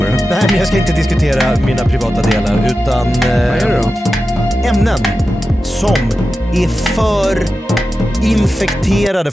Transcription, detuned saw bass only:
X:1
M:4/4
L:1/16
Q:"Swing 16ths" 1/4=132
K:Fm
V:1 name="Detuned saw bass" clef=bass
G,,,2 z2 E,,,3 C,,4 F,,,4- F,,, | F,,,6- F,,, z B,,,3 F,,,3 G,,,2- | G,,,2 z2 E,,,3 C,,4 F,,, F,,,4 | F,,,6- F,,, z B,,,3 F,,,3 G,,,2- |
G,,,2 z2 E,,,3 C,,4 F,,,4- F,,, |]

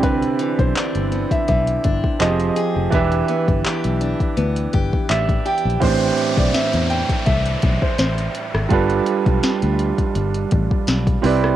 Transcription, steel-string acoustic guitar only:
X:1
M:4/4
L:1/8
Q:"Swing 16ths" 1/4=83
K:Am
V:1 name="Steel-string acoustic guitar"
C, E, D B, E, D F, _A | E, B, G D B, G D G | z8 | z8 |]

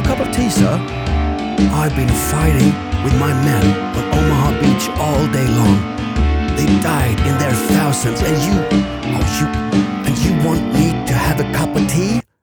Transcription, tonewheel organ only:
X:1
M:4/4
L:1/8
Q:"Swing" 1/4=118
K:Ddor
V:1 name="Tonewheel organ"
[A,B,DFG] z4 [A,B,DFG] z2 | [A,CDE^F] z4 [A,CDEF] z2 | [_A,B,^C_EF] [=A,=CD=E^F]2 z2 [A,CDEA] z2 | [A,CDE^F]3 z2 [A,CDEF] z2 |
z3 [A,CDE^F] z4 | [G,DFA]4- [G,DFA] z3 |]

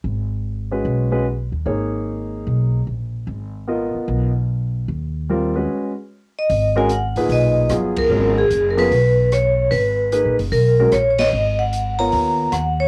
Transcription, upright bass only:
X:1
M:4/4
L:1/8
Q:"Swing" 1/4=149
K:G#dor
V:1 name="Upright bass" clef=bass
G,,,4 B,,,3 D,, | G,,,4 B,,,2 A,,,2 | G,,,3 z B,,,4 | D,,4 z4 |
G,,,3 D,, B,,,2 =G,,,2 | G,,,2 F,,,2 B,,,4 | G,,,2- (3G,,, A,,, F,,, B,,,2 A,,,2 | G,,,4 D,,2 D,,2 |]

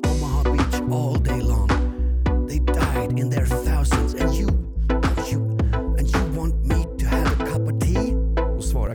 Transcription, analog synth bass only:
X:1
M:4/4
L:1/8
Q:1/4=108
K:Bphr
V:1 name="Analog synth bass" clef=bass
z B,,,2 B,,2 B,,,2 B,,,- | B,,, B,,,2 B,,2 B,,,2 A,,,- | A,,, A,,,2 A,,2 A,,,2 A,,,- | A,,, A,,,2 A,,2 A,,,2 A,,, |]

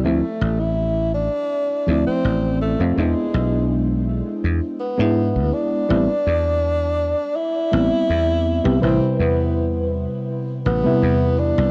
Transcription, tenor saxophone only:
X:1
M:4/4
L:1/16
Q:1/4=82
K:Am
V:1 name="Tenor saxophone"
A,3 E3 D4- D C3 A,2 | ^G,6 z4 B,4 D2- | D8 E8 | C2 B,4 z4 B,4 D2 |]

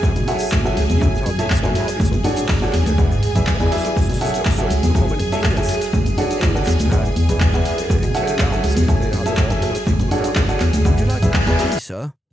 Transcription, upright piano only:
X:1
M:4/4
L:1/16
Q:1/4=122
K:F#m
V:1 name="Upright piano"
z2 [F,FAcef] z2 [F,FAcef] z2 [F,FAceg] z2 [F,FAcea] z [F,FAceg] z2 | z2 [D,FAcdf] z2 [FAcdf] z2 [E,EGBdf] z2 [E,EGBde] z [E,EGBdg] [F,EGBde] z | z2 [F,FAcef] z2 [F,FAcef] z2 [F,FAceg] z2 [F,FAcea] z [F,FAceg] z2 | z2 [D,FAcdf] z2 [FAcdf] z2 [E,EGBdf] z2 [E,EGBdg] z [E,EGBdf] z2 |
z2 [F,FAcef] z2 [F,FAcef] z2 [F,FAceg] z2 [F,FAcea] z [F,FAceg] z2 | z2 [D,FAcdf] z2 [FAcdf] z2 [E,EGBdf] z2 [E,EGBde] z [E,EGBdg] [F,EGBde] z |]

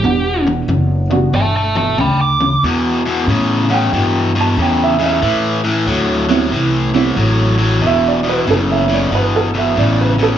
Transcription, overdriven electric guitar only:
X:1
M:4/4
L:1/8
Q:"Swing" 1/4=92
K:Em
V:1 name="Overdriven electric guitar" clef=bass
[E,,B,,] [E,,B,,] [E,,^C,] [E,,C,] [E,,B,,] [E,,B,,] [E,,C,] [E,,C,] | [E,,B,,] [E,,B,,] [E,,^C,] [E,,C,] [E,,B,,] [E,,B,,] [E,,C,] [E,,C,] | [A,,E,] [A,,E,] [A,,F,] [A,,F,] [A,,E,] [A,,E,] [A,,F,] [A,,F,] | [E,,B,,] [E,,B,,] [E,,^C,] [E,,C,] [E,,B,,] [E,,B,,] [E,,C,] [E,,C,] |]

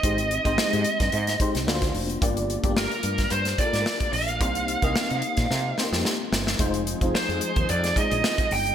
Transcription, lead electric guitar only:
X:1
M:4/4
L:1/8
Q:"Swing 16ths" 1/4=110
K:Cm
V:1 name="Lead electric guitar"
e4- e z3 | z2 B2 c d2 f- | f4- f z3 | z2 c2 d e2 g |]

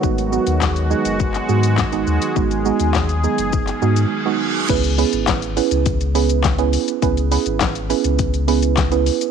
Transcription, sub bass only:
X:1
M:4/4
L:1/16
Q:1/4=103
K:C#m
V:1 name="Sub bass" clef=bass
G,,,3 D,,4 F,,,3 G,,3 G,,, D,, z | G,,,3 D,,4 F,,,3 G,,2 z4 | C,,3 G,,,4 C,,8- C,, | C,,3 G,,,4 C,,8- C,, |]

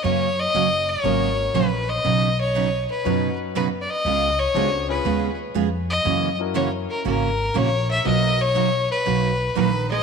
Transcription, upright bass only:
X:1
M:4/4
L:1/8
Q:"Swing" 1/4=120
K:B
V:1 name="Upright bass" clef=bass
F,,2 F,,,2 G,,,2 A,,,2 | B,,,4 F,,4 | C,,2 C,,2 D,,2 ^E,,2 | F,,4 G,,,2 A,,,2 |
B,,,4 B,,,2 A,,,2 |]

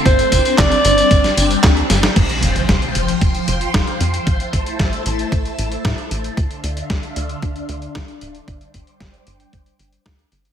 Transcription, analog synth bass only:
X:1
M:4/4
L:1/8
Q:1/4=114
K:F
V:1 name="Analog synth bass" clef=bass
G,,, G,,, G,,, G,,, G,,, G,,, D,, G,,, | F,,, F,,, F,,, F,,, F,,, F,,, F,,, F,, | A,,, A,,, A,,, A,,, A,,, A,,, A,, A,,, | D,, D,, D,, D,, D,, D,, D,, D,,, |
G,,, G,,, G,,, G,,, G,,, G,,, D,, G,,, |]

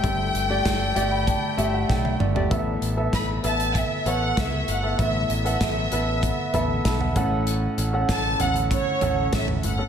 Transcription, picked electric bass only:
X:1
M:4/4
L:1/16
Q:1/4=97
K:Amix
V:1 name="Picked electric bass" clef=bass
G,,,2 G,,,2 G,,,2 G,,,3 z G,,,2 B,,,2 G,,,2 | A,,,2 A,,,2 A,,,2 A,,,3 z A,,,2 C,,2 G,,,2 | A,,,2 A,,,2 A,,,2 A,,,3 z A,,,2 B,,,2 A,,,2- | A,,,2 A,,,2 A,,,2 A,,,3 z A,,,2 A,,,2 G,,,2 |]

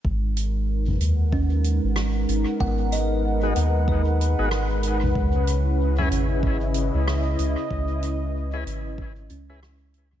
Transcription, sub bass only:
X:1
M:4/4
L:1/16
Q:"Swing 16ths" 1/4=94
K:G#m
V:1 name="Sub bass" clef=bass
G,,,6 D,,4- D,, G,,,3 G,,, z | G,,,6 D,,4- D,, G,,,4 B,,, | C,,6 G,,,4- G,,, C,,3 C,, z | C,,6 G,,,4 C,,6 |]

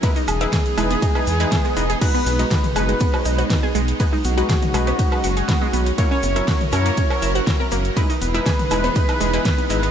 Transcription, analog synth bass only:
X:1
M:4/4
L:1/8
Q:1/4=121
K:B
V:1 name="Analog synth bass" clef=bass
z E,,, z E,,, z E,, z E,,, | z B,,, z F,,, z B,,, z B,,, | z B,,, z B,,, z F,,, z B,,, | z F,,, z F,, z F,,, z F,,, |
z E,,, z E,,, z E,,, z G,,, |]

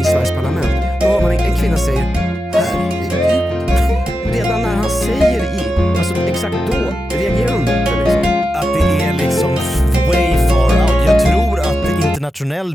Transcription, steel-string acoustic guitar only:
X:1
M:4/4
L:1/8
Q:1/4=158
K:Bbm
V:1 name="Steel-string acoustic guitar"
[C,E,=A,CF] [A,CF] [C,E,A,CF]2 z [A,CF] [C,E,A,CF] [A,CF] | [F,A,DF] [A,DF] [F,A,DF]2 z [A,DF] [F,A,DF] [A,F] | [C,E,=A,CF] [A,CF] [C,E,A,CF]2 z [A,CF] [C,E,A,CF] [A,CF] | [F,A,DF] [A,DF] [F,A,DF]2 z [A,DF] [F,A,DF] [A,DF] |
[C,E,=A,CF] [A,CF] [C,E,A,CF]2 z [A,CF] [C,E,A,CF] [A,CF] | [F,A,DF] [A,DF] [F,A,DF]2 z [A,DF] [F,A,DF] [A,DF] | [C,E,=A,CF] [A,F] [C,E,A,CF]2 z [A,CF] [C,E,A,CF] [A,CF] | [F,A,DF] [A,DF] [F,A,DF]2 z [A,DF] [F,A,DF] [A,DF] |]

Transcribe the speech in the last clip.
i Sveriges parlament. Då hör man en, en kvinna säger Herregud. Redan när han säger i, alltså exakt då reagerar hon mot det. liksom. Att det är liksom way far out. Jag tror att internationell